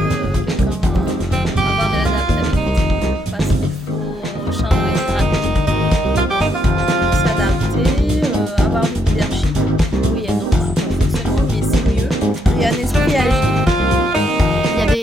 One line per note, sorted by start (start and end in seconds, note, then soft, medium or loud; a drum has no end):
0.00 0.21 D#3 medium
0.00 0.25 A#3 medium
0.00 0.25 C4 medium
0.00 0.25 D#4 medium
0.00 0.25 G4 loud
0.00 0.55 G#4 loud
0.10 snare soft
0.10 closed hi-hat medium
0.10 high conga medium
0.10 shekere medium
0.23 0.42 G1 medium
0.23 low conga medium
0.23 shekere soft
0.34 0.57 F3 medium
0.34 kick medium
0.34 closed hi-hat medium
0.34 shekere medium
0.46 0.73 A#3 medium
0.46 0.73 C4 medium
0.46 0.73 D#4 medium
0.46 0.73 G4 medium
0.46 snare medium
0.59 0.69 C2 medium
0.59 0.81 G3 medium
0.59 kick medium
0.59 closed hi-hat soft
0.59 low conga medium
0.59 shekere soft
0.71 closed hi-hat medium
0.71 high conga medium
0.71 shekere medium
0.83 1.02 F1 loud
0.83 1.05 D#3 medium
0.83 kick medium
0.83 closed hi-hat medium
0.83 shekere medium
0.94 1.22 G#3 medium
0.94 1.22 C4 medium
0.94 1.21 D#4 medium
0.94 1.22 G4 loud
0.94 kick medium
0.94 high conga medium
1.07 1.29 F3 medium
1.07 snare soft
1.07 closed hi-hat medium
1.07 high conga medium
1.07 shekere soft
1.20 1.48 F1 medium
1.20 snare soft
1.20 closed hi-hat soft
1.20 shekere soft
1.31 1.53 D3 medium
1.31 1.43 C4 medium
1.31 closed hi-hat medium
1.31 high conga medium
1.31 shekere medium
1.44 1.71 G#3 medium
1.44 1.71 C4 medium
1.44 1.71 D#4 medium
1.44 1.71 G4 medium
1.44 snare medium
1.55 1.75 G1 medium
1.55 1.67 C3 medium
1.55 2.02 G4 loud
1.55 closed hi-hat soft
1.55 high conga medium
1.55 low conga medium
1.55 shekere medium
1.68 1.90 D3 medium
1.68 shekere medium
1.81 1.90 G#1 medium
1.81 closed hi-hat medium
1.81 shekere medium
1.92 2.21 C2 medium
1.92 2.14 D#3 medium
1.92 2.19 A#3 medium
1.92 2.19 C4 medium
1.92 2.19 D#4 medium
1.92 2.19 G4 medium
1.92 high conga medium
2.04 2.50 F4 loud
2.04 snare soft
2.04 closed hi-hat medium
2.04 high conga medium
2.04 shekere medium
2.18 snare soft
2.18 closed hi-hat soft
2.18 shekere soft
2.28 2.48 D#2 medium
2.28 2.50 F3 medium
2.28 kick medium
2.28 closed hi-hat medium
2.28 shekere medium
2.40 2.68 A#3 medium
2.40 2.67 C4 medium
2.40 2.68 D#4 medium
2.40 2.68 G4 medium
2.40 snare medium
2.53 2.75 G3 medium
2.53 3.23 D#4 medium
2.53 kick medium
2.53 closed hi-hat soft
2.53 low conga medium
2.53 shekere soft
2.66 2.75 C2 medium
2.66 shekere medium
2.77 2.96 F1 loud
2.77 2.99 D#3 medium
2.77 kick medium
2.77 snare soft
2.77 closed hi-hat medium
2.77 shekere medium
2.90 3.16 G#3 medium
2.90 3.16 C4 medium
2.90 3.17 D#4 medium
2.90 3.17 G4 medium
2.90 kick medium
3.01 3.12 C2 medium
3.01 3.23 F3 medium
3.01 snare soft
3.01 closed hi-hat soft
3.01 high conga medium
3.01 shekere soft
3.15 shekere soft
3.26 muted fingered electric bass stroke soft
3.26 closed hi-hat medium
3.26 high conga medium
3.26 shekere medium
3.38 3.66 G1 medium
3.38 3.65 G#3 medium
3.38 3.65 C4 medium
3.38 3.65 D#4 medium
3.38 3.65 F4 loud
3.38 snare medium
3.50 3.61 C3 medium
3.50 kick medium
3.50 open hi-hat medium
3.50 high conga medium
3.50 low conga medium
3.50 shekere medium
3.63 3.84 D3 medium
3.63 shekere medium
3.87 4.14 G#2 medium
3.87 4.09 D#3 medium
3.87 4.14 A#3 medium
3.87 4.14 C4 medium
3.87 4.14 D#4 medium
3.87 4.14 G4 loud
3.98 4.21 G#5 medium
4.23 4.45 F3 medium
4.23 4.68 D#5 medium
4.23 snare soft
4.35 4.62 G#2 medium
4.35 4.62 A#3 medium
4.35 4.62 C4 medium
4.35 4.62 D#4 medium
4.35 4.62 F4 medium
4.35 high tom medium
4.47 4.69 G3 medium
4.47 mid tom medium
4.59 floor tom medium
4.71 4.90 F1 loud
4.71 5.17 C3 medium
4.71 4.93 D#3 medium
4.71 4.98 G#3 medium
4.71 5.16 C4 medium
4.71 4.98 C4 medium
4.71 5.18 C4 medium
4.71 4.98 D#4 medium
4.71 4.98 G4 medium
4.71 kick medium
4.71 closed hi-hat medium
4.71 shekere medium
4.84 shekere soft
4.95 5.17 F3 medium
4.95 snare medium
4.95 closed hi-hat medium
4.95 shekere medium
5.07 5.36 F1 medium
5.07 snare soft
5.07 closed hi-hat medium
5.07 shekere soft
5.19 5.41 D3 medium
5.19 5.65 D#3 medium
5.19 5.46 G#3 medium
5.19 5.46 C4 medium
5.19 5.46 D#4 medium
5.19 5.65 D#4 medium
5.19 5.66 D#4 medium
5.19 5.46 G4 medium
5.19 kick medium
5.19 closed hi-hat medium
5.19 shekere medium
5.32 snare medium
5.32 shekere soft
5.42 5.53 F1 medium
5.42 5.55 C3 medium
5.42 closed hi-hat medium
5.42 shekere medium
5.55 5.78 D3 medium
5.55 kick medium
5.55 closed hi-hat soft
5.55 shekere soft
5.67 5.87 G#1 medium
5.67 6.13 D#3 medium
5.67 5.88 A#3 medium
5.67 5.88 C4 medium
5.67 5.88 D#4 medium
5.67 6.13 D#4 loud
5.67 6.15 D#4 medium
5.67 5.87 G4 medium
5.67 closed hi-hat medium
5.67 shekere medium
5.80 6.02 D#3 medium
5.80 shekere soft
5.91 kick medium
5.91 snare medium
5.91 closed hi-hat medium
5.91 shekere medium
6.04 6.23 C2 medium
6.04 6.31 A#3 medium
6.04 6.31 C4 medium
6.04 6.31 D#4 medium
6.04 6.31 G4 medium
6.04 shekere soft
6.16 6.38 F3 medium
6.16 6.23 F3 medium
6.16 6.23 F4 medium
6.16 6.24 F4 medium
6.16 closed hi-hat medium
6.16 shekere medium
6.29 6.41 G3 medium
6.29 6.41 G4 loud
6.29 6.41 G4 medium
6.29 shekere soft
6.40 6.50 G1 medium
6.40 6.48 D#3 medium
6.40 6.62 G3 medium
6.40 6.47 D#4 medium
6.40 6.48 D#4 medium
6.40 snare soft
6.40 open hi-hat medium
6.40 shekere medium
6.52 7.94 F3 medium
6.52 6.64 A#3 medium
6.52 6.64 C4 medium
6.52 6.64 D#4 medium
6.52 7.95 F4 loud
6.52 6.64 G4 medium
6.52 shekere soft
6.56 7.96 F4 medium
6.64 6.83 F1 loud
6.64 6.87 D#3 medium
6.64 kick medium
6.64 closed hi-hat medium
6.64 shekere medium
6.77 snare soft
6.77 shekere soft
6.87 7.11 F3 medium
6.87 7.15 G#3 medium
6.87 7.15 C4 medium
6.87 7.15 D#4 medium
6.87 7.15 G4 medium
6.87 snare medium
6.87 closed hi-hat medium
6.87 shekere medium
7.01 7.29 F1 medium
7.01 snare soft
7.01 shekere soft
7.12 7.35 D3 medium
7.12 kick medium
7.12 closed hi-hat medium
7.12 shekere medium
7.25 snare medium
7.25 shekere soft
7.35 7.47 F1 medium
7.35 7.49 C3 medium
7.35 7.56 G#3 medium
7.35 7.57 C4 medium
7.35 7.56 D#4 medium
7.35 7.56 G4 loud
7.35 open hi-hat medium
7.35 shekere medium
7.49 7.72 D3 medium
7.49 kick medium
7.49 snare soft
7.49 shekere soft
7.60 7.81 G#1 medium
7.60 snare soft
7.60 closed hi-hat medium
7.60 shekere medium
7.72 7.96 D#3 medium
7.72 8.00 A#3 loud
7.72 8.00 C4 loud
7.72 8.00 D#4 loud
7.72 8.00 G4 loud
7.72 shekere soft
7.84 kick medium
7.84 snare medium
7.84 closed hi-hat medium
7.84 shekere medium
7.97 8.17 C2 medium
7.97 kick medium
7.97 shekere soft
8.09 8.32 F3 medium
8.09 closed hi-hat medium
8.09 shekere medium
8.22 8.43 A#3 loud
8.22 8.43 C4 medium
8.22 8.43 D#4 medium
8.22 8.43 F4 loud
8.22 snare medium
8.22 shekere soft
8.33 8.44 G#2 medium
8.33 8.56 G3 medium
8.33 closed hi-hat medium
8.33 shekere medium
8.47 closed hi-hat medium
8.47 shekere soft
8.58 8.77 F1 loud
8.58 8.80 D#3 medium
8.58 8.85 G#3 loud
8.58 8.85 C4 loud
8.58 8.85 D#4 medium
8.58 8.85 G4 loud
8.58 kick loud
8.58 closed hi-hat medium
8.58 shekere medium
8.71 shekere soft
8.82 9.04 F3 medium
8.82 snare medium
8.82 closed hi-hat medium
8.82 shekere medium
8.95 9.23 F1 medium
8.95 closed hi-hat medium
8.95 shekere soft
9.06 9.28 D3 medium
9.06 9.33 G#3 medium
9.06 9.33 C4 medium
9.06 9.33 D#4 medium
9.06 9.33 F4 loud
9.06 kick medium
9.06 snare soft
9.06 closed hi-hat medium
9.06 shekere medium
9.19 snare medium
9.19 shekere soft
9.31 9.41 F1 medium
9.31 9.42 C3 medium
9.31 closed hi-hat medium
9.31 shekere medium
9.43 9.65 D3 medium
9.43 kick medium
9.43 snare soft
9.43 closed hi-hat medium
9.43 shekere soft
9.55 9.74 G#1 medium
9.55 9.76 A#3 loud
9.55 9.76 C4 medium
9.55 9.76 D#4 medium
9.55 9.76 G4 loud
9.55 closed hi-hat medium
9.55 shekere medium
9.67 9.89 D#3 medium
9.67 shekere soft
9.79 kick medium
9.79 snare medium
9.79 closed hi-hat medium
9.79 shekere medium
9.92 10.11 C2 medium
9.92 10.19 A#3 loud
9.92 10.19 C4 medium
9.92 10.19 D#4 medium
9.92 10.19 G4 loud
9.92 snare soft
9.92 shekere soft
10.03 10.25 F3 medium
10.03 closed hi-hat medium
10.03 shekere medium
10.16 shekere soft
10.28 10.38 G#2 medium
10.28 10.50 G3 medium
10.28 open hi-hat medium
10.28 shekere medium
10.41 10.53 A#3 medium
10.41 10.52 C4 medium
10.41 10.52 D#4 medium
10.41 10.52 G4 loud
10.41 shekere soft
10.52 10.71 F1 loud
10.52 10.74 D#3 medium
10.52 kick medium
10.52 closed hi-hat medium
10.52 shekere medium
10.65 shekere soft
10.76 10.98 F3 medium
10.76 11.03 G#3 medium
10.76 11.03 C4 medium
10.76 11.03 D#4 medium
10.76 11.03 G4 medium
10.76 snare medium
10.76 closed hi-hat medium
10.76 shekere medium
10.89 11.17 F1 medium
10.89 snare soft
10.89 shekere soft
11.00 11.23 D3 medium
11.00 kick medium
11.00 snare soft
11.00 closed hi-hat medium
11.00 shekere medium
11.12 snare medium
11.12 shekere soft
11.25 11.34 F1 medium
11.25 11.36 C3 medium
11.25 11.45 G#3 medium
11.25 11.45 C4 medium
11.25 11.45 D#4 medium
11.25 11.45 G4 loud
11.25 open hi-hat medium
11.25 shekere medium
11.38 11.59 D3 medium
11.38 kick medium
11.38 shekere soft
11.49 11.68 G#1 medium
11.49 closed hi-hat medium
11.49 shekere medium
11.61 11.83 D#3 medium
11.61 11.88 A#3 loud
11.61 11.88 C4 medium
11.61 11.89 D#4 medium
11.61 11.88 G4 loud
11.61 shekere soft
11.73 kick medium
11.73 snare medium
11.73 closed hi-hat medium
11.73 shekere medium
11.86 12.05 C2 medium
11.86 kick medium
11.86 snare soft
11.86 shekere soft
11.97 12.19 F3 medium
11.97 closed hi-hat medium
11.97 shekere medium
12.10 12.30 A#3 medium
12.10 12.30 C4 medium
12.10 12.30 D#4 medium
12.10 12.31 G4 loud
12.10 snare medium
12.10 shekere soft
12.21 12.31 G#2 medium
12.21 12.43 G3 medium
12.21 closed hi-hat medium
12.21 shekere medium
12.34 snare soft
12.34 closed hi-hat medium
12.34 shekere soft
12.46 12.64 F1 loud
12.46 12.68 D#3 medium
12.46 12.73 G#3 loud
12.46 12.73 C4 medium
12.46 12.73 D#4 medium
12.46 12.73 G4 loud
12.46 kick medium
12.46 closed hi-hat medium
12.46 shekere medium
12.59 snare soft
12.59 shekere soft
12.70 12.92 F3 medium
12.70 snare medium
12.70 closed hi-hat medium
12.70 shekere medium
12.83 13.10 F1 medium
12.83 closed hi-hat medium
12.83 shekere soft
12.94 13.16 D3 medium
12.94 13.06 D3 medium
12.94 13.21 G#3 medium
12.94 13.21 C4 medium
12.94 13.06 D4 medium
12.94 13.07 D4 medium
12.94 13.21 D#4 medium
12.94 13.21 G4 medium
12.94 kick medium
12.94 snare soft
12.94 closed hi-hat medium
12.94 shekere medium
13.07 snare medium
13.07 shekere soft
13.18 13.28 F1 medium
13.18 13.63 C3 medium
13.18 13.30 C3 medium
13.18 13.64 C4 loud
13.18 13.64 C4 medium
13.18 closed hi-hat medium
13.18 shekere medium
13.30 13.53 D3 medium
13.30 kick medium
13.30 closed hi-hat medium
13.30 shekere soft
13.42 13.61 G#1 medium
13.42 13.64 A#3 medium
13.42 13.64 C4 medium
13.42 13.63 D#4 medium
13.42 13.64 G4 loud
13.42 closed hi-hat medium
13.42 shekere medium
13.55 13.77 D#3 medium
13.55 snare soft
13.55 shekere soft
13.66 14.11 F3 medium
13.66 14.12 F4 loud
13.66 14.12 F4 medium
13.66 kick medium
13.66 snare medium
13.66 closed hi-hat medium
13.66 shekere medium
13.80 13.98 C2 medium
13.80 14.06 A#3 medium
13.80 14.06 C4 medium
13.80 14.06 D#4 medium
13.80 14.06 G4 medium
13.80 shekere soft
13.91 14.13 F3 medium
13.91 closed hi-hat medium
13.91 shekere medium
14.04 shekere soft
14.14 14.25 G#2 medium
14.14 14.83 D#3 medium
14.14 14.37 G3 medium
14.14 14.84 D#4 loud
14.14 14.84 D#4 medium
14.14 open hi-hat medium
14.14 shekere medium
14.27 14.39 A#3 medium
14.27 14.40 C4 medium
14.27 14.39 D#4 medium
14.27 14.40 G4 medium
14.27 shekere soft
14.39 14.58 F1 loud
14.39 14.61 D#3 medium
14.39 kick medium
14.39 closed hi-hat medium
14.39 shekere medium
14.53 shekere soft
14.64 14.85 F3 medium
14.64 14.91 G#3 medium
14.64 14.91 C4 medium
14.64 14.91 D#4 medium
14.64 14.91 G4 medium
14.64 snare medium
14.64 closed hi-hat medium
14.64 shekere medium
14.77 14.96 F1 medium
14.77 shekere soft
14.87 14.96 D3 medium
14.87 14.96 D4 medium
14.87 kick medium
14.87 closed hi-hat medium
14.87 shekere medium